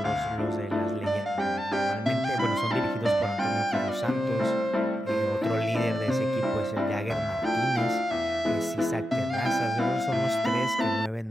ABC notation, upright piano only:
X:1
M:3/4
L:1/8
Q:"Swing" 1/4=179
K:C
V:1 name="Upright piano"
D,,2 [F,A,DE] z [F,A,DE] z | G,,2 [G,CDG] z [G,CDG] z | C,2 [G,CDE] z [G,CDE] z | G,,2 [G,CDF] z [G,B,DF] z |
C,2 [G,A,CE] z [G,A,CE] z | [K:Am] A,,2 [E,A,CE] z [E,A,CE] z | C,2 [G,CDE] z [G,CDE] z | D,,2 [F,A,DE] z [F,A,DE] z |
E,,2 [E,^G,B,E] z [E,G,B,E] z | C,2 [G,B,CE] z [G,B,CE] z | A,,2 [A,B,CE] z [A,B,CE] z |]